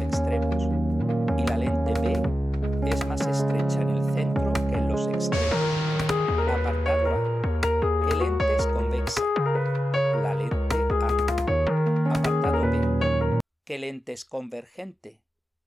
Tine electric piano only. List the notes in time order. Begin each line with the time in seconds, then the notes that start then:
Already playing: D#3 A#3 C#4
0.13 C#4
0.32 A#3
0.51 F#3
0.71 D#3
1.09 A#3
1.29 C#4
1.67 C#4
1.86 A#3
2.05 F#3
2.24 C#3
2.62 G#3
2.82 C#4
3.20 C#4
3.39 G#3
3.59 F3
3.78 C#3
4.17 G#3
4.36 C#4
4.74 C#4
4.94 G#3
5.13 F3
11.47 D#3
11.86 A#3
12.06 C#4
12.44 C#4
12.63 A#2
12.82 F#3
13.02 D#3